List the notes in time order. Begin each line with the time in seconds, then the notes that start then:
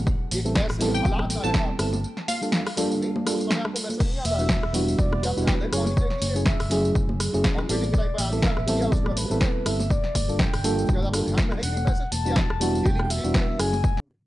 Already playing: A1
0.07 kick, tambourine
0.31 A1, open hi-hat, tambourine, high conga
0.45 G3 B3 C4 E4 A4, tambourine
0.55 kick, snare, tambourine, low conga
0.70 A1, cross-stick
0.79 G3 B3 C4 E4 A4, open hi-hat, tambourine, high conga, low conga
0.94 G5, tambourine
1.05 A1, kick, tambourine
1.19 cross-stick, high conga
1.30 open hi-hat, tambourine
1.43 A1 G3 B3 C4 E4 A4 A5, tambourine
1.54 kick, snare, tambourine, high conga
1.78 G1 G3 B3 C4 E4 A4, cross-stick, open hi-hat, tambourine
1.93 tambourine, muted conga, high conga
2.04 tambourine
2.17 snare
2.28 F5, open hi-hat, tambourine, high conga
2.41 G3 A#3 D4 F4 A4, tambourine, muted conga
2.52 snare, tambourine, low conga
2.67 cross-stick, open hi-hat
2.77 G3 A#3 D4 F4 A4, open hi-hat, tambourine, high conga, low conga
2.92 tambourine
3.02 tambourine
3.16 muted conga, high conga
3.25 G3 A#3 D4 F4 A4, cross-stick, open hi-hat, tambourine
3.40 tambourine, muted conga
3.51 snare, tambourine, high conga
3.65 cross-stick, muted conga
3.76 open hi-hat, tambourine
3.89 tambourine, high conga
4.00 kick, crash, tambourine
4.25 E1 E5, open hi-hat, tambourine, high conga
4.38 G3 B3 D4 E4 F#4, tambourine
4.49 kick, snare, tambourine, low conga
4.63 E1, cross-stick
4.73 G3 B3 D4 E4 F#4, open hi-hat, tambourine, high conga, low conga
4.88 tambourine
4.99 E1 D5, kick, tambourine
5.12 cross-stick, high conga
5.23 B4, open hi-hat, tambourine
5.36 E1 G3 B3 D4 E4 F#4, tambourine
5.47 kick, snare, tambourine, high conga
5.72 F#1 F#3 A3 C#4 E4 G#4 C#5, cross-stick, open hi-hat, tambourine
5.86 tambourine, muted conga, high conga
5.97 C#5, kick, tambourine
6.10 snare
6.22 F#1, open hi-hat, tambourine, high conga
6.35 F#3 A3 C#4 E4 G#4, tambourine
6.46 E5, kick, snare, tambourine, low conga
6.60 F#1, cross-stick, open hi-hat
6.70 F#3 A3 C#4 E4 G#4, open hi-hat, tambourine, high conga, low conga
6.85 tambourine
6.95 F#1, kick, tambourine
7.09 muted conga, high conga
7.20 cross-stick, open hi-hat, tambourine
7.33 F#1 F#3 A3 C#4 E4 G#4, tambourine, muted conga
7.44 kick, snare, tambourine, high conga
7.58 cross-stick, muted conga
7.69 A1 G3 B3 C4 E4 A4 D5, open hi-hat, tambourine
7.83 tambourine, high conga
7.94 kick, tambourine
8.18 A1 E5, open hi-hat, tambourine, high conga
8.32 G3 B3 C4 E4 A4, tambourine
8.42 kick, snare, tambourine, low conga
8.57 A1, cross-stick
8.66 G3 B3 C4 E4 A4, open hi-hat, tambourine, high conga, low conga
8.82 tambourine
8.92 A1 D5, kick, tambourine
9.06 cross-stick, high conga
9.17 B4, open hi-hat, tambourine
9.30 A1 G3 B3 C4 E4 A4, tambourine
9.41 kick, snare, tambourine, high conga
9.65 G1 G3 B3 C4 E4 A4 E5, cross-stick, open hi-hat, tambourine
9.80 tambourine, muted conga, high conga
9.90 D5, kick, tambourine
10.04 snare
10.15 G1, kick, open hi-hat, tambourine, high conga
10.28 G3 A#3 D4 F4 A4, tambourine
10.39 G5, kick, snare, tambourine, low conga
10.54 G1, cross-stick, open hi-hat
10.64 G3 A#3 D4 F4 A4, open hi-hat, tambourine, high conga, low conga
10.79 tambourine
10.89 G1, kick, tambourine
11.03 muted conga, high conga
11.12 G3 A#3 D4 F4 A4, cross-stick, open hi-hat, tambourine
11.27 G1, tambourine, muted conga
11.38 kick, snare, tambourine, high conga
11.52 cross-stick, muted conga
11.63 E1 F#5, open hi-hat, tambourine
11.76 tambourine, high conga
11.87 kick, tambourine
12.12 E1 A5, open hi-hat, tambourine, high conga
12.25 G3 B3 D4 E4 F#4, tambourine
12.36 kick, snare, tambourine, low conga
12.50 E1, cross-stick
12.60 G3 B3 D4 E4 F#4, open hi-hat, tambourine, high conga, low conga
12.75 tambourine
12.86 E1 G5, kick, tambourine
12.99 cross-stick, high conga
13.10 E5, open hi-hat, tambourine
13.23 E1 G3 B3 D4 E4 F#4, tambourine
13.34 kick, snare, tambourine, high conga
13.59 F#1 F#3 A3 C#4 E4 G#4 G#5, cross-stick, open hi-hat, tambourine
13.73 tambourine, muted conga, high conga
13.84 kick, tambourine